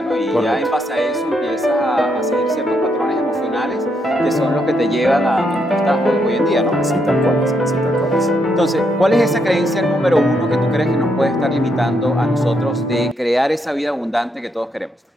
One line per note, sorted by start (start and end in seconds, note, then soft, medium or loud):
0.00 0.94 E4 medium
0.10 0.27 B4 medium
0.27 0.49 A4 medium
0.62 0.84 B4 medium
0.97 1.13 D4 medium
0.97 1.18 D5 medium
1.15 1.31 E4 medium
1.31 1.48 F#4 medium
1.31 1.52 C5 medium
1.47 1.64 E4 medium
1.63 1.80 D4 medium
1.63 1.85 D5 medium
1.81 1.98 C4 medium
1.97 2.14 B3 medium
1.97 2.19 D#5 medium
2.15 2.32 A3 medium
2.32 2.49 B3 medium
2.32 2.53 B4 medium
2.50 2.66 D#4 medium
2.66 2.83 E4 medium
2.66 2.88 A4 medium
2.82 2.99 F#4 medium
3.00 3.17 E4 medium
3.00 4.00 G4 medium
3.17 3.34 D4 medium
3.35 3.52 C4 medium
3.53 3.69 B3 medium
3.69 3.86 A3 medium
3.86 4.03 B3 medium
4.04 5.03 C4 medium
4.04 4.11 E5 medium
4.11 4.18 F5 medium
4.16 4.36 E3 medium
4.16 5.02 E5 medium
4.35 4.57 D3 medium
4.69 4.91 E3 medium
5.04 5.26 G3 medium
5.04 7.05 B3 medium
5.04 5.21 D5 medium
5.21 5.38 E5 medium
5.37 5.59 F3 medium
5.37 5.54 F5 medium
5.56 5.72 E5 medium
5.70 5.92 G3 medium
5.70 5.88 D5 medium
5.89 6.06 C5 medium
6.05 6.27 G#3 medium
6.05 6.23 B4 medium
6.22 6.39 A4 medium
6.39 6.61 E3 medium
6.39 6.57 B4 medium
6.55 6.73 D5 medium
6.72 6.94 D3 medium
6.72 6.90 E5 medium
6.90 7.08 F5 medium
7.08 8.08 C3 medium
7.08 8.08 A3 medium
7.08 7.25 E5 medium
7.24 7.41 D5 medium
7.42 7.59 C5 medium
7.60 7.76 B4 medium
7.77 7.94 A4 medium
7.94 8.10 B4 medium
8.11 9.12 E3 medium
8.11 8.33 G3 medium
8.11 8.27 B4 medium
8.28 8.45 B4 medium
8.44 8.66 F#3 medium
8.44 8.66 A4 medium
8.78 9.00 G3 medium
8.78 9.00 B4 medium
9.12 9.30 D3 medium
9.12 10.13 A3 medium
9.12 9.34 D5 medium
9.30 9.47 E3 medium
9.47 9.65 F#3 medium
9.47 9.69 C5 medium
9.65 9.82 E3 medium
9.83 9.99 D3 medium
9.83 10.04 D5 medium
10.00 10.17 C3 medium
10.15 10.33 B2 medium
10.15 10.37 B3 medium
10.15 10.37 D#5 medium
10.35 10.51 A2 medium
10.51 10.68 B2 medium
10.51 10.73 G3 medium
10.51 10.72 B4 medium
10.70 10.86 D#3 medium
10.85 11.03 E3 medium
10.85 11.07 A3 medium
10.85 11.07 A4 medium
11.03 11.20 F#3 medium
11.20 11.37 E3 medium
11.20 12.21 B3 medium
11.20 12.21 G4 medium
11.38 11.55 D3 medium
11.56 11.72 C3 medium
11.72 11.89 B2 medium
11.89 12.06 A2 medium
12.04 12.22 B2 medium
12.22 12.39 D3 medium
12.22 12.44 D4 medium
12.40 12.57 B2 medium
12.56 12.78 A2 medium
12.56 12.79 E4 medium
12.92 13.11 B2 medium
12.92 13.11 D4 medium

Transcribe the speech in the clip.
¿no? Y ya en base a eso empiezas a, a seguir ciertos patrones emocionales que son los que te llevan a donde tú estás hoy, hoy en día, ¿no? Así tal cual es, así tal cual es. Entonces, ¿cuál es esa creencia número uno que tú crees que nos puede estar limitando a nosotros de crear esa vida abundante que todos queremos?